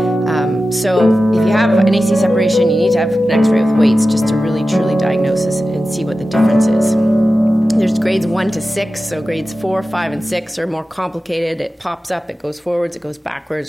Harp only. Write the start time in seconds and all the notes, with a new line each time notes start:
Already playing: B2 F#3 D4 F#4
0.99 A2
1.37 E3
1.73 G3
2.11 C#4
3.32 D2
3.75 A2
4.22 D3
4.72 F#3
6.33 D2
6.38 A2
6.42 F#3
6.46 A3
6.51 D4
6.56 A4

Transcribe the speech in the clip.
Um, so if you have an AC separation, you need to have an X-ray with weights just to really truly diagnose it and see what the difference is. There's grades one to six, so grades four, five, and six are more complicated. It pops up, it goes forwards, it goes backwards.